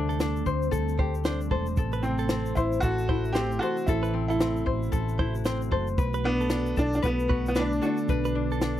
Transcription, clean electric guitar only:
0, 0, Header, 1, 2, 480
1, 0, Start_track
1, 0, Tempo, 526778
1, 1618, Time_signature, 4, 2, 24, 8
1, 8009, End_track
2, 0, Start_track
2, 0, Title_t, "Clean electric guitar"
2, 0, Program_c, 0, 27
2, 83, Note_on_c, 0, 69, 63
2, 399, Note_off_c, 0, 69, 0
2, 903, Note_on_c, 0, 72, 77
2, 1037, Note_off_c, 0, 72, 0
2, 1139, Note_on_c, 0, 72, 80
2, 1276, Note_off_c, 0, 72, 0
2, 1376, Note_on_c, 0, 69, 77
2, 1514, Note_off_c, 0, 69, 0
2, 1759, Note_on_c, 0, 71, 77
2, 1852, Note_off_c, 0, 71, 0
2, 1995, Note_on_c, 0, 69, 68
2, 2314, Note_off_c, 0, 69, 0
2, 2815, Note_on_c, 0, 72, 76
2, 2953, Note_off_c, 0, 72, 0
2, 3052, Note_on_c, 0, 72, 79
2, 3192, Note_off_c, 0, 72, 0
2, 3287, Note_on_c, 0, 69, 79
2, 3429, Note_off_c, 0, 69, 0
2, 3670, Note_on_c, 0, 71, 78
2, 3767, Note_off_c, 0, 71, 0
2, 3919, Note_on_c, 0, 69, 66
2, 4236, Note_off_c, 0, 69, 0
2, 4730, Note_on_c, 0, 72, 82
2, 4870, Note_off_c, 0, 72, 0
2, 4971, Note_on_c, 0, 72, 83
2, 5110, Note_off_c, 0, 72, 0
2, 5213, Note_on_c, 0, 69, 81
2, 5352, Note_off_c, 0, 69, 0
2, 5597, Note_on_c, 0, 71, 79
2, 5690, Note_off_c, 0, 71, 0
2, 5839, Note_on_c, 0, 69, 64
2, 6156, Note_off_c, 0, 69, 0
2, 6647, Note_on_c, 0, 71, 82
2, 6788, Note_off_c, 0, 71, 0
2, 6889, Note_on_c, 0, 71, 77
2, 7029, Note_off_c, 0, 71, 0
2, 7132, Note_on_c, 0, 66, 83
2, 7271, Note_off_c, 0, 66, 0
2, 7520, Note_on_c, 0, 71, 81
2, 7611, Note_off_c, 0, 71, 0
2, 7761, Note_on_c, 0, 69, 65
2, 8009, Note_off_c, 0, 69, 0
2, 8009, End_track
0, 0, End_of_file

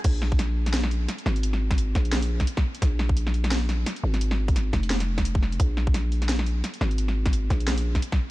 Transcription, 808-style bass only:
0, 0, Header, 1, 2, 480
1, 0, Start_track
1, 0, Tempo, 346821
1, 65, Time_signature, 4, 2, 24, 8
1, 11497, End_track
2, 0, Start_track
2, 0, Title_t, "808-style bass"
2, 0, Program_c, 0, 38
2, 63, Note_on_c, 0, 34, 99
2, 1487, Note_off_c, 0, 34, 0
2, 1745, Note_on_c, 0, 32, 98
2, 2688, Note_off_c, 0, 32, 0
2, 2704, Note_on_c, 0, 34, 102
2, 3408, Note_off_c, 0, 34, 0
2, 3903, Note_on_c, 0, 34, 97
2, 5327, Note_off_c, 0, 34, 0
2, 5585, Note_on_c, 0, 32, 100
2, 6528, Note_off_c, 0, 32, 0
2, 6546, Note_on_c, 0, 29, 99
2, 7729, Note_off_c, 0, 29, 0
2, 7747, Note_on_c, 0, 34, 98
2, 9169, Note_off_c, 0, 34, 0
2, 9426, Note_on_c, 0, 32, 99
2, 10369, Note_off_c, 0, 32, 0
2, 10383, Note_on_c, 0, 34, 98
2, 11088, Note_off_c, 0, 34, 0
2, 11497, End_track
0, 0, End_of_file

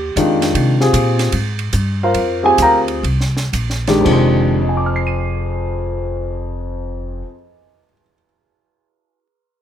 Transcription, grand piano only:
0, 0, Header, 1, 2, 480
1, 0, Start_track
1, 0, Tempo, 386598
1, 675, Time_signature, 4, 2, 24, 8
1, 1642, Tempo, 410397
1, 2602, Tempo, 448430
1, 3562, Tempo, 490196
1, 4042, Tempo, 547445
1, 9373, End_track
2, 0, Start_track
2, 0, Title_t, "Grand piano"
2, 0, Program_c, 0, 0
2, 0, Note_on_c, 0, 67, 61
2, 205, Note_on_c, 0, 56, 48
2, 206, Note_on_c, 0, 51, 59
2, 211, Note_on_c, 0, 62, 50
2, 215, Note_on_c, 0, 65, 61
2, 652, Note_off_c, 0, 67, 0
2, 929, Note_off_c, 0, 56, 0
2, 930, Note_off_c, 0, 51, 0
2, 932, Note_off_c, 0, 62, 0
2, 934, Note_off_c, 0, 65, 0
2, 1000, Note_on_c, 0, 67, 55
2, 1002, Note_on_c, 0, 60, 54
2, 1007, Note_on_c, 0, 65, 52
2, 1010, Note_on_c, 0, 68, 67
2, 1613, Note_off_c, 0, 67, 0
2, 1614, Note_off_c, 0, 60, 0
2, 1616, Note_off_c, 0, 65, 0
2, 1618, Note_off_c, 0, 68, 0
2, 2473, Note_on_c, 0, 77, 69
2, 2475, Note_on_c, 0, 65, 54
2, 2476, Note_on_c, 0, 72, 55
2, 2481, Note_on_c, 0, 70, 53
2, 2894, Note_off_c, 0, 77, 0
2, 2895, Note_off_c, 0, 65, 0
2, 2895, Note_off_c, 0, 72, 0
2, 2898, Note_off_c, 0, 70, 0
2, 2909, Note_on_c, 0, 67, 51
2, 2913, Note_on_c, 0, 60, 54
2, 2917, Note_on_c, 0, 65, 51
2, 2920, Note_on_c, 0, 68, 62
2, 2936, Note_on_c, 0, 80, 78
2, 3080, Note_off_c, 0, 80, 0
2, 3115, Note_on_c, 0, 82, 76
2, 3119, Note_on_c, 0, 79, 58
2, 3120, Note_on_c, 0, 70, 55
2, 3122, Note_on_c, 0, 77, 52
2, 3293, Note_off_c, 0, 82, 0
2, 3296, Note_off_c, 0, 79, 0
2, 3297, Note_off_c, 0, 70, 0
2, 3298, Note_off_c, 0, 77, 0
2, 3528, Note_off_c, 0, 67, 0
2, 3530, Note_off_c, 0, 60, 0
2, 3533, Note_off_c, 0, 65, 0
2, 3534, Note_off_c, 0, 68, 0
2, 4345, Note_on_c, 0, 51, 60
2, 4347, Note_on_c, 0, 56, 56
2, 4349, Note_on_c, 0, 62, 52
2, 4349, Note_on_c, 0, 67, 60
2, 4460, Note_on_c, 0, 41, 50
2, 4486, Note_on_c, 0, 53, 51
2, 4510, Note_on_c, 0, 60, 48
2, 4539, Note_on_c, 0, 68, 49
2, 4564, Note_on_c, 0, 72, 65
2, 4955, Note_off_c, 0, 51, 0
2, 4956, Note_off_c, 0, 56, 0
2, 4957, Note_off_c, 0, 62, 0
2, 4957, Note_off_c, 0, 67, 0
2, 4994, Note_on_c, 0, 75, 35
2, 5058, Note_on_c, 0, 80, 33
2, 5129, Note_on_c, 0, 86, 34
2, 5210, Note_on_c, 0, 89, 29
2, 5294, Note_on_c, 0, 96, 29
2, 5389, Note_on_c, 0, 99, 29
2, 7268, Note_off_c, 0, 41, 0
2, 7294, Note_off_c, 0, 53, 0
2, 7319, Note_off_c, 0, 60, 0
2, 7347, Note_off_c, 0, 68, 0
2, 7373, Note_off_c, 0, 72, 0
2, 7767, Note_off_c, 0, 75, 0
2, 7832, Note_off_c, 0, 80, 0
2, 7903, Note_off_c, 0, 86, 0
2, 7983, Note_off_c, 0, 89, 0
2, 8068, Note_off_c, 0, 96, 0
2, 8162, Note_off_c, 0, 99, 0
2, 9373, End_track
0, 0, End_of_file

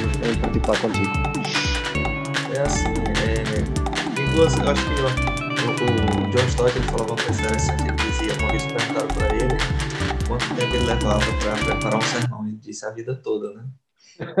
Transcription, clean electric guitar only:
0, 0, Header, 1, 2, 480
1, 0, Start_track
1, 0, Key_signature, 2, "major"
1, 0, Tempo, 402685
1, 1365, Time_signature, 4, 2, 24, 8
1, 14612, End_track
2, 0, Start_track
2, 0, Title_t, "Clean electric guitar"
2, 0, Program_c, 0, 27
2, 0, Note_on_c, 0, 69, 97
2, 837, Note_off_c, 0, 69, 0
2, 1125, Note_on_c, 0, 69, 97
2, 1839, Note_off_c, 0, 69, 0
2, 1844, Note_on_c, 0, 71, 98
2, 2319, Note_off_c, 0, 71, 0
2, 2324, Note_on_c, 0, 73, 106
2, 2996, Note_off_c, 0, 73, 0
2, 3286, Note_on_c, 0, 69, 103
2, 4677, Note_off_c, 0, 69, 0
2, 4966, Note_on_c, 0, 71, 108
2, 5680, Note_off_c, 0, 71, 0
2, 5685, Note_on_c, 0, 72, 102
2, 6162, Note_off_c, 0, 72, 0
2, 6166, Note_on_c, 0, 74, 112
2, 6447, Note_off_c, 0, 74, 0
2, 6451, Note_on_c, 0, 76, 97
2, 6555, Note_off_c, 0, 76, 0
2, 6559, Note_on_c, 0, 74, 99
2, 6665, Note_off_c, 0, 74, 0
2, 6670, Note_on_c, 0, 72, 98
2, 6774, Note_off_c, 0, 72, 0
2, 6778, Note_on_c, 0, 74, 94
2, 6884, Note_off_c, 0, 74, 0
2, 6889, Note_on_c, 0, 71, 106
2, 8806, Note_on_c, 0, 69, 97
2, 8864, Note_off_c, 0, 71, 0
2, 9527, Note_on_c, 0, 71, 100
2, 9547, Note_off_c, 0, 69, 0
2, 10003, Note_off_c, 0, 71, 0
2, 10008, Note_on_c, 0, 73, 105
2, 10678, Note_off_c, 0, 73, 0
2, 10965, Note_on_c, 0, 69, 97
2, 12357, Note_off_c, 0, 69, 0
2, 12645, Note_on_c, 0, 71, 102
2, 13361, Note_off_c, 0, 71, 0
2, 13366, Note_on_c, 0, 72, 98
2, 13812, Note_off_c, 0, 72, 0
2, 13846, Note_on_c, 0, 74, 103
2, 14518, Note_off_c, 0, 74, 0
2, 14612, End_track
0, 0, End_of_file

